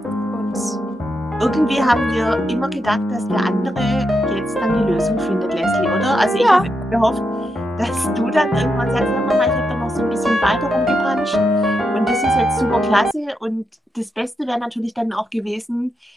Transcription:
X:1
M:4/4
L:1/16
Q:"Swing" 1/4=129
K:Ab
V:1 name="Grand piano"
z8 z2 A2 B2 c2 | d2 B2 z12 | f2 e2 d2 c2 B2 e2 z3 _f | f e d c B G z8 z2 |
z2 C2 E2 G2 A2 B2 c2 e2 | d2 F2 B2 d2 c2 e2 f2 =d2 | e2 d2 f2 _g2 =g2 B2 e2 g2 |]
V:2 name="Grand piano"
[A,,C]4 [G,A,B,C]2 z2 E,,4 [G,A,B,C]2 z2 | [E,,E,]4 [_G,DE]2 z2 A,,4 [G,A,B,CF]2 z2 | D,,4 [B,DEF]2 z2 A,,,4 [B,DEF]2 z2 | G,,4 [G,B,F]2 z2 C,,4 [^G,B,C=E]2 z2 |
F,,4 [G,A,F]2 z2 [C,,C,]4 [G,A,EF]2 z2 | E,,4 [G,DEF]2 z2 B,,,4 [G,DEF]2 z2 | A,,4 [A,B,CG]2 z2 E,,4 [A,B,CG]2 z2 |]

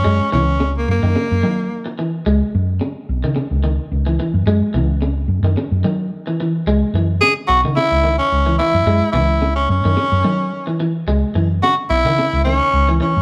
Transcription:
X:1
M:4/4
L:1/16
Q:"Swing 16ths" 1/4=109
K:C#dor
V:1 name="Tenor saxophone"
C2 C3 A, A,8 z2 | z16 | z16 | z4 G2 F2 E3 C3 E2- |
E2 E3 C C8 z2 | z4 F2 E4 C4 C2 |]
V:2 name="Clean electric guitar" clef=bass
G,2 E,2 C,2 z D, C,2 D,2 z2 E,2 | G,2 z2 C,2 z D, C,2 D,2 z E, E,2 | G,2 E,2 C,2 z D, C,2 D,2 z E, E,2 | G,2 E,2 C,2 z D, C,2 D,2 z E, E,2 |
G,2 E,2 C,2 z D, C,2 D,2 z E, E,2 | G,2 E,2 C,2 z D, C,2 D,2 z E, E,2 |]
V:3 name="Fingered electric bass" clef=bass
F,, z C,,4 F,, F,, z F,, F,2 z4 | C,, z F,,2 z2 B,,, C, z C,,2 z C,,2 z F,, | F,, z C,,4 F,, F,, z F,, F,2 z4 | C,, z F,,2 z2 B,,, C, z C,,2 z C,,2 z F,, |
F,, z C,,4 F,, F,, z F,, F,2 z4 | C,, z F,,2 z2 B,,, C, z C,,2 z C,,2 z F,, |]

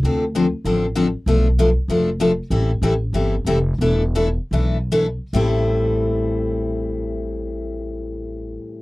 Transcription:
X:1
M:4/4
L:1/8
Q:"Swing" 1/4=176
K:Am
V:1 name="Steel-string acoustic guitar"
[D,F,CDA] z [D,F,CDA] z [D,F,CDA] z [D,F,CDA] z | [B,,F,A,DA] z [B,,F,A,DA] z [B,,F,A,DA] z [B,,F,A,DA] z | [E,G,CEA] z [E,G,CEA] z [E,G,CEA] z [E,G,CEA] z | [E,A,DEA] z [E,A,DEA] z [E,A,DEA] z [E,A,DEA] z |
[A,,E,G,CEA]8- | [A,,E,G,CEA]8 |]
V:2 name="Upright bass" clef=bass
D,,4 A,,,4 | B,,,4 F,,,4 | A,,,2 A,,,2 G,,,2 F,,,2 | E,,,4 B,,,4 |
A,,,8- | A,,,8 |]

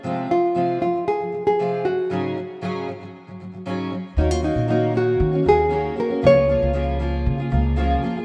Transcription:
X:1
M:4/4
L:1/16
Q:1/4=116
K:Ebdor
V:1 name="Nylon-string guitar"
z2 F4 F2 A3 A3 G2- | G6 z8 z2 | E F E2 E2 G4 A4 B2 | d8 z8 |]
V:2 name="Steel-string acoustic guitar"
[C,F,A,CF]2 [C,F,]2 [C,F,A,CF]2 [C,F,] [C,F,]2 [C,F,] [C,F,] [C,F,] [C,F,A,CF]2 [A,,D,G,]2 | [A,,D,G,DEA]2 [A,,D,G,]2 [A,,D,G,DEA]2 [A,,D,G,] [A,,D,G,]2 [A,,D,G,] [A,,D,G,] [A,,D,G,] [A,,D,G,DEA]2 [A,,D,G,]2 | [E,B,DG] [B,DG] [E,B,DG]2 [E,B,DG]2 [E,B,DG]3 [B,DG] [E,B,DG]2 [E,B,DG]2 [E,B,DG] [B,DG] | [D,F,B,FA] [B,FA] [F,B,FA]2 [D,F,B,FA]2 [F,B,FA]3 [B,FA] [F,B,FA]2 [D,F,B,FA]2 [F,B,FA] [B,FA] |]
V:3 name="Upright bass" clef=bass
z16 | z16 | E,,3 B,,4- B,, E,2 E,,4 z2 | D,,3 D,,4- D,, D,2 D,,4 z2 |]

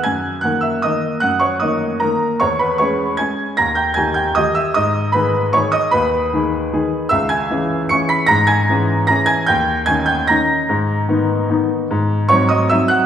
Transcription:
X:1
M:3/4
L:1/8
Q:1/4=151
K:G#m
V:1 name="Upright piano"
[gg']2 [ff'] [ee'] [dd']2 | [ff'] [cc'] [dd']2 [Aa]2 | [cc'] [Bb] [cc']2 [gg']2 | [aa'] [=g=g'] [^g^g'] [=g=g'] [dd'] [ee'] |
[dd']2 [Bb]2 [cc'] [dd'] | [Bb]6 | [ee'] [gg']3 [c'c''] [bb'] | [aa'] [gg']3 [aa'] [gg'] |
[=g=g']2 [^g^g'] [=g=g'] [aa']2- | [aa']4- [aa'] z | z2 [cc'] [dd'] [ee'] [ff'] |]
V:2 name="Upright piano"
F,,2 [D,A,A]2 [D,A,A]2 | F,,2 [D,A,A]2 [D,A,]2 | E,,2 [G,CG]2 [G,CG]2 | D,,2 [D,D=G]2 [D,DG]2 |
G,,2 [D,DG]2 [D,DG]2 | D,,2 [D,DG]2 [D,DG]2 | C,,2 [E,CG]2 [E,CG]2 | G,,2 [E,CG]2 [E,CG]2 |
D,,2 [D,CD]2 [D,CD]2 | G,,2 [D,B,D]2 [D,B,D]2 | G,,2 [F,^B,D]2 [F,B,D]2 |]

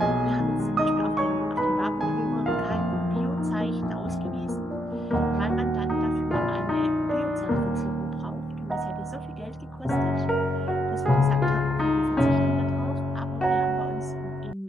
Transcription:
X:1
M:6/8
L:1/16
Q:3/8=50
K:Ebm
V:1 name="Grand piano"
[Aea]4 [ee']2 [dd']2 [cc']2 [Aa]2 | [FBf]8- [FBf]2 z2 | B,2 G2 E2 F2 E2 =D2 | B,8- B,2 z2 |
D2 B2 G2 A2 F2 E2 | D6 G6 |]
V:2 name="Grand piano"
C,, C, E, A, E A, E A, E A, E, C, | B,,, F,, F, B, E B, B,,, F,, F, B, =D B, | [E,,,E,,egb]6 [B,,,,B,,,=dac']6 | [E,,,E,,]6 [egb]6 |
[G,,,G,,dgb]6 [D,,,D,,dfc']6 | [G,,,G,,]6 [dgb]6 |]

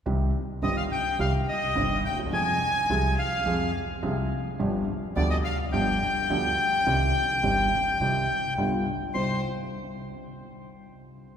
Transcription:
X:1
M:4/4
L:1/16
Q:1/4=106
K:Cm
V:1 name="Bandoneon"
z4 e f g2 f2 e4 g2 | a6 f4 z6 | z4 d e f2 g8- | g12 z4 |
c'2 z12 z2 |]
V:2 name="Violin section"
z4 e f g2 f2 e4 g2 | a6 f4 z6 | z4 d e f2 g8- | g12 z4 |
c2 z12 z2 |]
V:3 name="Upright piano" clef=bass
[C,,C,E,G,CG]2 z2 [G,,,G,,E,G,CG]2 z2 [C,,C,E,G,CG]2 z2 [G,,,G,,E,G,CG]2 z/2 D,,/2 E,,/2 =E,,/2 | [F,,F,A,CA]2 z2 [C,,C,F,A,CA]2 z2 [F,,F,A,CA]2 z2 [C,,C,F,A,CA]2 z2 | [G,,,G,,F,=B,DG]2 z2 [D,,D,F,B,DG]2 z2 [G,,,G,,F,B,DG]2 z2 [D,,D,F,B,DG]2 z2 | [C,,C,E,G,CG]2 z2 [G,,,G,,E,G,CG]2 z2 [C,,C,E,G,CG]2 z2 [G,,,G,,D,G,=B,F]2 z2 |
[C,,G,CE]2 z12 z2 |]
V:4 name="Upright bass" clef=bass
C,,3/2 z2 z/2 G,,,3/2 z2 z/2 C,,3/2 z2 z/2 G,,,3/2 z D,,/2 E,,/2 =E,,/2 | F,,3/2 z2 z/2 C,,3/2 z2 z/2 F,,3/2 z2 z/2 C,,3/2 z2 z/2 | G,,,3/2 z2 z/2 D,,3/2 z2 z/2 G,,,3/2 z2 z/2 D,,3/2 z2 z/2 | C,,3/2 z2 z/2 G,,,3/2 z2 z/2 C,,3/2 z2 z/2 G,,,3/2 z2 z/2 |
C,,2 z12 z2 |]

